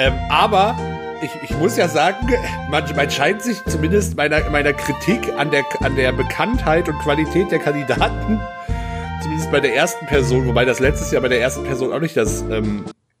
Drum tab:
HH |x-----x-----x-----|x-----x-----x-----|x-----x-----x-----|x-----x-----x-----|
SD |------------o-----|------------o-----|------------o-----|------------o-----|
BD |o-----------------|o-----------------|o-----------------|o-----------------|

HH |x-----x-----x-----|x-----x-----x-----|
SD |------------o-----|------------o--o-o|
BD |o-----------------|o-----------------|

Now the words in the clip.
Ähm, aber ich, ich muss ja sagen, man, man scheint sich zumindest meiner, meiner Kritik an der, an der Bekanntheit und Qualität der Kandidaten, zumindest bei der ersten Person, wobei das letztes Jahr bei der ersten Person auch nicht das ähm,